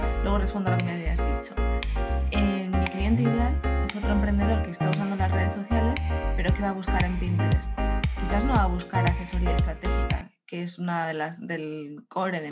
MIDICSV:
0, 0, Header, 1, 4, 480
1, 0, Start_track
1, 0, Tempo, 517241
1, 257, Time_signature, 4, 2, 24, 8
1, 9475, End_track
2, 0, Start_track
2, 0, Title_t, "Grand piano"
2, 0, Program_c, 0, 0
2, 19, Note_on_c, 0, 58, 84
2, 21, Note_on_c, 0, 61, 76
2, 22, Note_on_c, 0, 65, 80
2, 23, Note_on_c, 0, 68, 93
2, 498, Note_off_c, 0, 58, 0
2, 499, Note_off_c, 0, 61, 0
2, 499, Note_off_c, 0, 65, 0
2, 500, Note_off_c, 0, 68, 0
2, 616, Note_on_c, 0, 58, 83
2, 618, Note_on_c, 0, 61, 73
2, 619, Note_on_c, 0, 65, 77
2, 620, Note_on_c, 0, 68, 92
2, 848, Note_off_c, 0, 58, 0
2, 849, Note_off_c, 0, 61, 0
2, 850, Note_off_c, 0, 65, 0
2, 850, Note_off_c, 0, 68, 0
2, 1096, Note_on_c, 0, 58, 81
2, 1097, Note_on_c, 0, 61, 75
2, 1099, Note_on_c, 0, 65, 78
2, 1101, Note_on_c, 0, 68, 88
2, 1270, Note_off_c, 0, 58, 0
2, 1271, Note_off_c, 0, 61, 0
2, 1272, Note_off_c, 0, 65, 0
2, 1273, Note_off_c, 0, 68, 0
2, 1455, Note_on_c, 0, 58, 81
2, 1457, Note_on_c, 0, 61, 72
2, 1458, Note_on_c, 0, 65, 71
2, 1459, Note_on_c, 0, 68, 89
2, 1630, Note_off_c, 0, 58, 0
2, 1631, Note_off_c, 0, 61, 0
2, 1631, Note_off_c, 0, 65, 0
2, 1632, Note_off_c, 0, 68, 0
2, 1814, Note_on_c, 0, 58, 83
2, 1815, Note_on_c, 0, 61, 72
2, 1816, Note_on_c, 0, 65, 76
2, 1818, Note_on_c, 0, 67, 89
2, 1989, Note_off_c, 0, 58, 0
2, 1990, Note_off_c, 0, 61, 0
2, 1990, Note_off_c, 0, 65, 0
2, 1991, Note_off_c, 0, 67, 0
2, 2173, Note_on_c, 0, 60, 80
2, 2174, Note_on_c, 0, 61, 76
2, 2176, Note_on_c, 0, 65, 76
2, 2177, Note_on_c, 0, 68, 88
2, 2349, Note_off_c, 0, 60, 0
2, 2349, Note_off_c, 0, 61, 0
2, 2350, Note_off_c, 0, 65, 0
2, 2351, Note_off_c, 0, 68, 0
2, 2533, Note_on_c, 0, 60, 87
2, 2534, Note_on_c, 0, 61, 75
2, 2535, Note_on_c, 0, 65, 78
2, 2538, Note_on_c, 0, 67, 89
2, 2767, Note_off_c, 0, 60, 0
2, 2767, Note_off_c, 0, 61, 0
2, 2768, Note_off_c, 0, 65, 0
2, 2769, Note_off_c, 0, 67, 0
2, 3011, Note_on_c, 0, 60, 80
2, 3012, Note_on_c, 0, 61, 78
2, 3014, Note_on_c, 0, 65, 74
2, 3016, Note_on_c, 0, 68, 90
2, 3188, Note_off_c, 0, 60, 0
2, 3188, Note_off_c, 0, 61, 0
2, 3189, Note_off_c, 0, 65, 0
2, 3190, Note_off_c, 0, 68, 0
2, 3373, Note_on_c, 0, 60, 82
2, 3374, Note_on_c, 0, 61, 76
2, 3375, Note_on_c, 0, 65, 76
2, 3376, Note_on_c, 0, 68, 92
2, 3549, Note_off_c, 0, 60, 0
2, 3550, Note_off_c, 0, 61, 0
2, 3550, Note_off_c, 0, 65, 0
2, 3550, Note_off_c, 0, 68, 0
2, 3732, Note_on_c, 0, 60, 79
2, 3733, Note_on_c, 0, 61, 71
2, 3735, Note_on_c, 0, 65, 73
2, 3738, Note_on_c, 0, 70, 89
2, 3908, Note_off_c, 0, 60, 0
2, 3909, Note_off_c, 0, 61, 0
2, 3910, Note_off_c, 0, 65, 0
2, 3911, Note_off_c, 0, 70, 0
2, 4091, Note_on_c, 0, 58, 83
2, 4093, Note_on_c, 0, 61, 74
2, 4094, Note_on_c, 0, 63, 76
2, 4097, Note_on_c, 0, 67, 89
2, 4268, Note_off_c, 0, 58, 0
2, 4269, Note_off_c, 0, 61, 0
2, 4270, Note_off_c, 0, 63, 0
2, 4271, Note_off_c, 0, 67, 0
2, 4454, Note_on_c, 0, 58, 80
2, 4455, Note_on_c, 0, 61, 76
2, 4458, Note_on_c, 0, 63, 78
2, 4458, Note_on_c, 0, 67, 91
2, 4687, Note_off_c, 0, 58, 0
2, 4688, Note_off_c, 0, 61, 0
2, 4689, Note_off_c, 0, 63, 0
2, 4689, Note_off_c, 0, 67, 0
2, 4934, Note_on_c, 0, 58, 78
2, 4936, Note_on_c, 0, 61, 79
2, 4936, Note_on_c, 0, 63, 75
2, 4939, Note_on_c, 0, 67, 92
2, 5109, Note_off_c, 0, 58, 0
2, 5110, Note_off_c, 0, 61, 0
2, 5111, Note_off_c, 0, 63, 0
2, 5112, Note_off_c, 0, 67, 0
2, 5293, Note_on_c, 0, 58, 78
2, 5295, Note_on_c, 0, 61, 71
2, 5297, Note_on_c, 0, 82, 67
2, 5298, Note_on_c, 0, 63, 74
2, 5299, Note_on_c, 0, 67, 87
2, 5469, Note_off_c, 0, 58, 0
2, 5470, Note_off_c, 0, 61, 0
2, 5471, Note_off_c, 0, 63, 0
2, 5472, Note_off_c, 0, 67, 0
2, 5520, Note_off_c, 0, 82, 0
2, 5655, Note_on_c, 0, 58, 77
2, 5657, Note_on_c, 0, 61, 73
2, 5658, Note_on_c, 0, 63, 72
2, 5661, Note_on_c, 0, 67, 91
2, 5830, Note_off_c, 0, 58, 0
2, 5831, Note_off_c, 0, 61, 0
2, 5831, Note_off_c, 0, 63, 0
2, 5833, Note_off_c, 0, 67, 0
2, 6015, Note_on_c, 0, 56, 77
2, 6017, Note_on_c, 0, 60, 72
2, 6018, Note_on_c, 0, 63, 74
2, 6020, Note_on_c, 0, 67, 89
2, 6190, Note_off_c, 0, 56, 0
2, 6191, Note_off_c, 0, 60, 0
2, 6191, Note_off_c, 0, 63, 0
2, 6193, Note_off_c, 0, 67, 0
2, 6376, Note_on_c, 0, 56, 79
2, 6377, Note_on_c, 0, 60, 73
2, 6378, Note_on_c, 0, 63, 74
2, 6381, Note_on_c, 0, 67, 92
2, 6608, Note_off_c, 0, 56, 0
2, 6609, Note_off_c, 0, 60, 0
2, 6609, Note_off_c, 0, 63, 0
2, 6611, Note_off_c, 0, 67, 0
2, 6855, Note_on_c, 0, 56, 79
2, 6857, Note_on_c, 0, 60, 75
2, 6857, Note_on_c, 0, 63, 75
2, 6860, Note_on_c, 0, 67, 92
2, 7030, Note_off_c, 0, 56, 0
2, 7031, Note_off_c, 0, 60, 0
2, 7031, Note_off_c, 0, 63, 0
2, 7032, Note_off_c, 0, 67, 0
2, 7214, Note_on_c, 0, 56, 83
2, 7215, Note_on_c, 0, 60, 75
2, 7216, Note_on_c, 0, 63, 76
2, 7218, Note_on_c, 0, 67, 91
2, 7389, Note_off_c, 0, 56, 0
2, 7390, Note_off_c, 0, 60, 0
2, 7390, Note_off_c, 0, 63, 0
2, 7391, Note_off_c, 0, 67, 0
2, 7575, Note_on_c, 0, 56, 81
2, 7575, Note_on_c, 0, 60, 73
2, 7578, Note_on_c, 0, 63, 74
2, 7578, Note_on_c, 0, 67, 89
2, 7693, Note_on_c, 0, 58, 80
2, 7696, Note_off_c, 0, 56, 0
2, 7696, Note_off_c, 0, 60, 0
2, 7696, Note_on_c, 0, 61, 81
2, 7697, Note_off_c, 0, 63, 0
2, 7697, Note_off_c, 0, 67, 0
2, 7697, Note_on_c, 0, 65, 75
2, 7698, Note_on_c, 0, 68, 93
2, 8175, Note_off_c, 0, 58, 0
2, 8176, Note_off_c, 0, 61, 0
2, 8177, Note_off_c, 0, 65, 0
2, 8177, Note_off_c, 0, 68, 0
2, 8297, Note_on_c, 0, 58, 85
2, 8299, Note_on_c, 0, 61, 76
2, 8300, Note_on_c, 0, 65, 78
2, 8302, Note_on_c, 0, 70, 93
2, 8529, Note_off_c, 0, 58, 0
2, 8530, Note_off_c, 0, 61, 0
2, 8530, Note_off_c, 0, 65, 0
2, 8531, Note_off_c, 0, 70, 0
2, 8776, Note_on_c, 0, 58, 86
2, 8777, Note_on_c, 0, 61, 76
2, 8778, Note_on_c, 0, 65, 74
2, 8780, Note_on_c, 0, 68, 91
2, 8950, Note_off_c, 0, 58, 0
2, 8951, Note_off_c, 0, 61, 0
2, 8951, Note_off_c, 0, 65, 0
2, 8952, Note_off_c, 0, 68, 0
2, 9136, Note_on_c, 0, 58, 81
2, 9137, Note_on_c, 0, 61, 73
2, 9139, Note_on_c, 0, 65, 77
2, 9139, Note_on_c, 0, 77, 68
2, 9141, Note_on_c, 0, 68, 91
2, 9310, Note_off_c, 0, 58, 0
2, 9311, Note_off_c, 0, 61, 0
2, 9312, Note_off_c, 0, 65, 0
2, 9313, Note_off_c, 0, 68, 0
2, 9361, Note_off_c, 0, 77, 0
2, 9377, Note_on_c, 0, 82, 71
2, 9475, Note_off_c, 0, 82, 0
2, 9475, End_track
3, 0, Start_track
3, 0, Title_t, "Sub bass"
3, 0, Program_c, 1, 38
3, 15, Note_on_c, 1, 34, 98
3, 107, Note_off_c, 1, 34, 0
3, 136, Note_on_c, 1, 32, 87
3, 227, Note_off_c, 1, 32, 0
3, 256, Note_on_c, 1, 34, 98
3, 437, Note_off_c, 1, 34, 0
3, 616, Note_on_c, 1, 46, 92
3, 798, Note_off_c, 1, 46, 0
3, 976, Note_on_c, 1, 34, 101
3, 1248, Note_off_c, 1, 34, 0
3, 1455, Note_on_c, 1, 34, 102
3, 1637, Note_off_c, 1, 34, 0
3, 1696, Note_on_c, 1, 32, 97
3, 1878, Note_off_c, 1, 32, 0
3, 1936, Note_on_c, 1, 36, 99
3, 2117, Note_off_c, 1, 36, 0
3, 2176, Note_on_c, 1, 37, 102
3, 2267, Note_off_c, 1, 37, 0
3, 2536, Note_on_c, 1, 39, 91
3, 2627, Note_off_c, 1, 39, 0
3, 2775, Note_on_c, 1, 37, 93
3, 2896, Note_on_c, 1, 49, 100
3, 2910, Note_off_c, 1, 37, 0
3, 3077, Note_off_c, 1, 49, 0
3, 3135, Note_on_c, 1, 37, 107
3, 3317, Note_off_c, 1, 37, 0
3, 3374, Note_on_c, 1, 37, 92
3, 3556, Note_off_c, 1, 37, 0
3, 3735, Note_on_c, 1, 36, 89
3, 3827, Note_off_c, 1, 36, 0
3, 3854, Note_on_c, 1, 36, 92
3, 3946, Note_off_c, 1, 36, 0
3, 3975, Note_on_c, 1, 37, 88
3, 4066, Note_off_c, 1, 37, 0
3, 4094, Note_on_c, 1, 39, 107
3, 4277, Note_off_c, 1, 39, 0
3, 4455, Note_on_c, 1, 51, 103
3, 4637, Note_off_c, 1, 51, 0
3, 4815, Note_on_c, 1, 41, 101
3, 5088, Note_off_c, 1, 41, 0
3, 5296, Note_on_c, 1, 39, 99
3, 5478, Note_off_c, 1, 39, 0
3, 5536, Note_on_c, 1, 39, 91
3, 5718, Note_off_c, 1, 39, 0
3, 5777, Note_on_c, 1, 31, 84
3, 5958, Note_off_c, 1, 31, 0
3, 6019, Note_on_c, 1, 32, 99
3, 6108, Note_off_c, 1, 32, 0
3, 6376, Note_on_c, 1, 34, 92
3, 6467, Note_off_c, 1, 34, 0
3, 6617, Note_on_c, 1, 32, 96
3, 6707, Note_off_c, 1, 32, 0
3, 6738, Note_on_c, 1, 44, 106
3, 6977, Note_on_c, 1, 32, 99
3, 6991, Note_off_c, 1, 44, 0
3, 7158, Note_off_c, 1, 32, 0
3, 7218, Note_on_c, 1, 32, 91
3, 7398, Note_off_c, 1, 32, 0
3, 7579, Note_on_c, 1, 31, 91
3, 7669, Note_off_c, 1, 31, 0
3, 7699, Note_on_c, 1, 34, 100
3, 7788, Note_off_c, 1, 34, 0
3, 7820, Note_on_c, 1, 32, 85
3, 7910, Note_off_c, 1, 32, 0
3, 7938, Note_on_c, 1, 34, 104
3, 8119, Note_off_c, 1, 34, 0
3, 8299, Note_on_c, 1, 46, 93
3, 8479, Note_off_c, 1, 46, 0
3, 8658, Note_on_c, 1, 34, 106
3, 8930, Note_off_c, 1, 34, 0
3, 9136, Note_on_c, 1, 34, 103
3, 9317, Note_off_c, 1, 34, 0
3, 9377, Note_on_c, 1, 32, 97
3, 9475, Note_off_c, 1, 32, 0
3, 9475, End_track
4, 0, Start_track
4, 0, Title_t, "Drums"
4, 739, Note_on_c, 9, 26, 110
4, 832, Note_off_c, 9, 26, 0
4, 1696, Note_on_c, 9, 26, 125
4, 1789, Note_off_c, 9, 26, 0
4, 2658, Note_on_c, 9, 26, 109
4, 2751, Note_off_c, 9, 26, 0
4, 3615, Note_on_c, 9, 26, 117
4, 3708, Note_off_c, 9, 26, 0
4, 4578, Note_on_c, 9, 26, 108
4, 4671, Note_off_c, 9, 26, 0
4, 5536, Note_on_c, 9, 26, 121
4, 5629, Note_off_c, 9, 26, 0
4, 6018, Note_on_c, 9, 36, 105
4, 6111, Note_off_c, 9, 36, 0
4, 6497, Note_on_c, 9, 36, 109
4, 6500, Note_on_c, 9, 26, 108
4, 6590, Note_off_c, 9, 36, 0
4, 6593, Note_off_c, 9, 26, 0
4, 6977, Note_on_c, 9, 36, 105
4, 7070, Note_off_c, 9, 36, 0
4, 7457, Note_on_c, 9, 36, 116
4, 7458, Note_on_c, 9, 26, 123
4, 7550, Note_off_c, 9, 36, 0
4, 7551, Note_off_c, 9, 26, 0
4, 7938, Note_on_c, 9, 36, 109
4, 7938, Note_on_c, 9, 42, 61
4, 8031, Note_off_c, 9, 36, 0
4, 8031, Note_off_c, 9, 42, 0
4, 8174, Note_on_c, 9, 42, 48
4, 8267, Note_off_c, 9, 42, 0
4, 8416, Note_on_c, 9, 42, 77
4, 8417, Note_on_c, 9, 36, 108
4, 8420, Note_on_c, 9, 26, 109
4, 8509, Note_off_c, 9, 36, 0
4, 8509, Note_off_c, 9, 42, 0
4, 8512, Note_off_c, 9, 26, 0
4, 8657, Note_on_c, 9, 42, 56
4, 8750, Note_off_c, 9, 42, 0
4, 8895, Note_on_c, 9, 42, 74
4, 8897, Note_on_c, 9, 36, 110
4, 8988, Note_off_c, 9, 42, 0
4, 8990, Note_off_c, 9, 36, 0
4, 9139, Note_on_c, 9, 42, 53
4, 9232, Note_off_c, 9, 42, 0
4, 9377, Note_on_c, 9, 26, 116
4, 9377, Note_on_c, 9, 36, 116
4, 9378, Note_on_c, 9, 42, 81
4, 9470, Note_off_c, 9, 26, 0
4, 9470, Note_off_c, 9, 36, 0
4, 9471, Note_off_c, 9, 42, 0
4, 9475, End_track
0, 0, End_of_file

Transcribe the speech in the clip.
Luego respondo a lo que me habías dicho. mi cliente ideal es otro emprendedor que está usando las redes sociales, pero que va a buscar en Pinterest. Quizás no va a buscar asesoría estratégica, que es una de las del core de